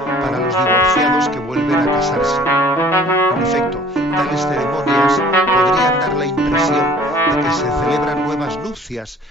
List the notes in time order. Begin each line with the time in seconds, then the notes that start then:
0.06 C#3 D3 D4
0.36 E3 F#3 F#4
0.52 F#3
0.66 F#3 A3 A4
0.96 D3 B3 D4
1.26 A3 A4
1.56 D3 D4
1.71 D3 E3 D4
1.85 D3 G3 G4
2.16 C#3 B3 B4
2.46 C#3 D3 D4
2.76 E3 E4
2.91 F#3
3.06 F#3 F#4
3.36 C#3 A#3 C#4
3.65 F#3 F#4
3.96 D3 D4
4.11 D3 F#3 D4
4.26 D3 F#3 F#4
4.56 C#3 A3 A4
4.86 C#3 D3 D4
5.17 E3 G3 G4
5.32 F#3
5.46 F#3 B3 B4
5.77 C#3 B3 C#4
6.07 G3 G4
6.37 D3 D4
6.52 D3 E3 D4
6.67 D3 F#3 F#4
6.97 C#3 A3 A4
7.12 E3
7.26 D3 D4
7.33 D3
7.42 E3
7.57 D3 F#3 F#4
7.86 A3 A4
8.16 D3 D4
8.47 A3 A4